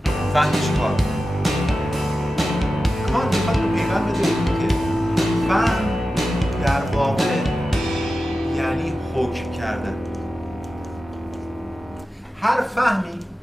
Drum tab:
CC |----------------|----------------|----------------|----------------|
HH |o---o---o---o---|o---o---o---o---|o---o---o---o---|o---o---o---o---|
SD |---oo-------o---|----o-------o---|---oo-------o---|----o-------o---|
BD |o-----o-o-----o-|------o-o-o---o-|------o-o-------|o-----o-o-o---o-|

CC |x---------------|----------------|
HH |----------------|----------------|
SD |----------------|----------------|
BD |o---------------|----------------|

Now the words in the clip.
فهم چی کار می‌کنه؟ کانت می‌خواد اینو پیوند بده بگین که فهم در واقع یعنی حکم کردن. هر فهمی